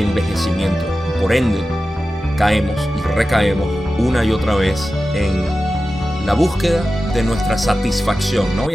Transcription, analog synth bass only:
\new Staff \with { instrumentName = "Analog synth bass" } { \clef bass \time 4/4 \key d \major \tempo 4 = 111 e,8 e,8 e,8 e,8 e,8 e,8 e,8 e,8 | d,8 d,8 d,8 d,8 d,8 d,8 d,8 d,8 | d,8 d,8 d,8 d,8 d,8 d,8 d,8 d,8 | g,,8 g,,8 g,,8 g,,8 g,,8 g,,8 g,,8 g,,8 | }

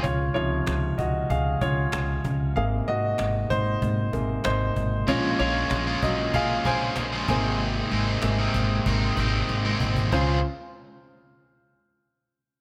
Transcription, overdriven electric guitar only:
\new Staff \with { instrumentName = "Overdriven electric guitar" } { \time 4/4 \key des \major \tempo 4 = 95 r1 | r1 | <bes, f aes des' f' bes'>8 <aes des' f' bes'>8. <aes des' f' bes'>8. <aes des' f' bes'>8 <aes des' f' bes'>8. <bes, f aes des' f' bes'>16 <aes, ees aes c' ees' bes'>8~ | <aes, ees aes c' ees' bes'>8 <aes c' ees' bes'>8. <aes c' ees' bes'>8. <aes c' ees' bes'>8 <aes c' ees' bes'>8. <aes, ees aes c' ees' bes'>8. |
<des aes c' f' aes'>8 r2. r8 | }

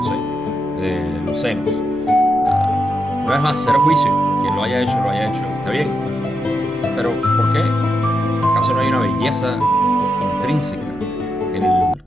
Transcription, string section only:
\new Staff \with { instrumentName = "String section" } { \clef bass \time 6/8 \key g \major \tempo 4. = 50 << { fis2. | b2. | c'2.~ | c'2. |
b4. fis4. | } \\ { <d, a,>2. | <g, d>2. | e2. | <a, e>2. |
<d g>4. <d, a,>4. | } >> }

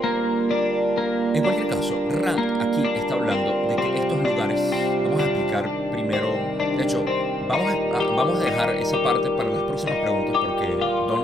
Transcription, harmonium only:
<<
  \new Staff \with { instrumentName = "Harmonium" } { \time 4/4 \key f \mixolydian \tempo 4 = 64 << { bes'1 | g'1~ | g'1 | } \\ { f'1~ | f'2 ees2~ | ees2 f'2 | } >> }
  \new Staff \with { instrumentName = "Harmonium" } { \clef bass \time 4/4 \key f \mixolydian << { g1~ | g1~ | g1 | } \\ { d1 | c1 | bes,1 | } >> }
>>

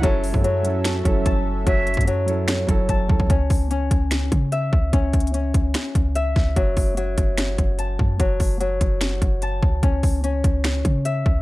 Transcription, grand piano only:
\new Staff \with { instrumentName = "Grand piano" } { \time 4/4 \key cis \minor \tempo 4 = 147 <fis cis' e' a'>8 r16 <fis cis' e' a'>8 r16 <fis cis' e' a'>8 r8 <fis cis' e' a'>4~ <fis cis' e' a'>16 r16 | r4. <fis cis' e' a'>8 r8 <fis cis' e' a'>8 r8 <fis cis' e' a'>16 r16 | r1 | r1 |
r1 | r1 | r1 | }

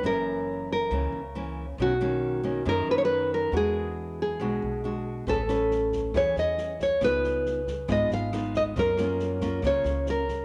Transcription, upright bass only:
\new Staff \with { instrumentName = "Upright bass" } { \clef bass \time 4/4 \key fis \mixolydian \tempo 4 = 138 fis,,2 cis,8 cis,4. | b,,2 fis,8 fis,4. | e,2 b,,8 b,,4. | a,,2 e,8 e,4. |
cis,2 gis,,8 gis,,4. | fis,2 cis,8 cis,4. | }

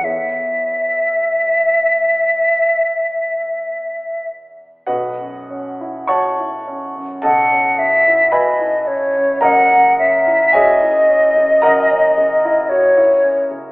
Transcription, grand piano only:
\new Staff \with { instrumentName = "Grand piano" } { \time 4/4 \key b \major \tempo 4 = 53 << { r1 | <fis' b' dis'' fis''>4 <cis'' fis'' a'' cis'''>4 <a' dis'' fis'' a''>4 <b' e'' gis'' b''>4 | <ais' dis'' fis'' ais''>4 <gis' cis'' e'' gis''>4 <ais' dis'' fis'' ais''>4. r8 | } \\ { <e, b e' gis' cis''>1 | b,,16 fis,16 cis'16 e'16 fis'16 e'16 cis'16 fis,16 b,,16 cis'16 fis,16 e'16 fis'16 e'16 cis'16 fis,16 | <fis,, fis,>16 cis16 cis'16 e'16 fis'16 e'16 cis'16 cis16 fis,16 cis'16 cis16 e'16 fis'16 e'16 cis'16 cis16 | } >> }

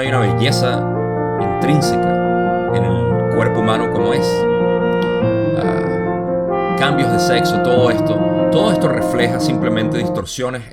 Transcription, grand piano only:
\new Staff \with { instrumentName = "Grand piano" } { \clef bass \time 12/8 \key bes \major \tempo 4. = 47 bes,16 bes16 f16 d'16 f'16 d'16 f'16 f16 bes16 f16 bes16 f16 bes,16 bes16 f16 d'16 f'16 d'16 f'16 f16 bes16 f16 bes16 f16 | a,16 ees16 f16 c'16 f'16 c'16 f'16 f16 ees16 f16 ees16 f16 a,16 ees16 f16 c'16 f'16 c'16 f'16 f16 ees16 f16 ees16 f16 | }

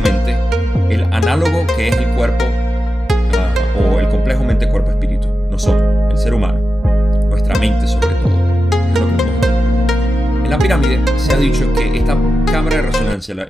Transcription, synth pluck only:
\new Staff \with { instrumentName = "Synth pluck" } { \time 4/4 \key aes \mixolydian \tempo 4 = 128 c''4 bes'4 r8 aes'8 bes'8 c''8 | c''4 bes'4 r8 aes'8 bes'8 c''8 | r1 | r1 |
c''4 bes'4 r8 aes'8 bes'8 c''8 | c''4 bes'4 r8 aes'8 bes'8 c''8 | c''4 bes'4 r8 aes'8 bes'8 c''8 | }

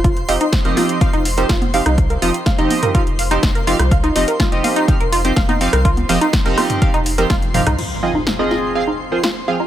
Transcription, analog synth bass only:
\new Staff \with { instrumentName = "Analog synth bass" } { \clef bass \time 4/4 \key c \phrygian \tempo 4 = 124 f,,8 f,,16 r8 f,,16 r8. f,,8. f,,8. c,16~ | c,8 f,,16 r8 f,,16 r8. f,,8. f,,8. c,16~ | c,8 f,,16 r8 f,,16 r8. f,,8. f,,8. c,16~ | c,8 f,,16 r8 f,,16 r8. f,,8. f,,8. c,16 |
r1 | }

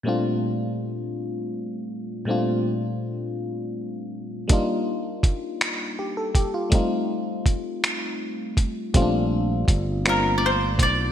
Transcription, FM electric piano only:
\new Staff \with { instrumentName = "FM electric piano" } { \time 6/8 \key bes \major \tempo 4. = 54 << { r2. | r2. | r2 g'16 a'16 g'16 f'16~ | f'16 r2 r8. |
r2. | } \\ { <bes, g a c' d' f'>2. | <bes, g a c' d' f'>2. | <g bes d' ees' f'>2. | <g a c' ees' f'>2. |
<g a c' des' d' f'>4 r8 <g bes c' d' f'>4 r8 | } >> }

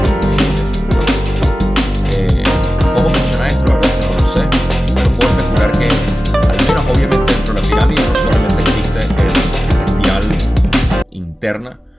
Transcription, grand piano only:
\new Staff \with { instrumentName = "Grand piano" } { \time 4/4 \key g \minor \tempo 4 = 174 <g f' a' bes'>2~ <g f' a' bes'>8 <g f' a' bes'>4. | <g f' a' bes'>2. <f c' ees' bes'>4 | <f c' ees' bes'>2~ <f c' ees' bes'>8 <f c' ees' bes'>4. | <f c' ees' bes'>2. <f c' ees' bes'>4 |
<d d' f' c''>2~ <d d' f' c''>8 <d d' f' c''>4. | <d d' f' c''>2. <d d' f' c''>4 | <ees d' f' g' a'>2~ <ees d' f' g' a'>8 <ees d' f' g' a'>4. | <ees d' f' g' a'>2. r8 <ees d' f' g' c''>8 | }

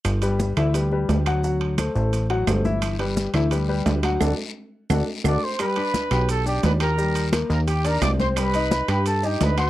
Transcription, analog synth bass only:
\new Staff \with { instrumentName = "Analog synth bass" } { \clef bass \time 4/4 \key g \major \tempo 4 = 173 g,,4. d,4. d,4~ | d,4. a,,4. g,,4~ | g,,4. d,4. d,4 | d,8 r4. d,8 r8 d,8 r8 |
r4. b,,4. ees,4~ | ees,4. ees,4. c,4~ | c,4. g,4. d,4 | }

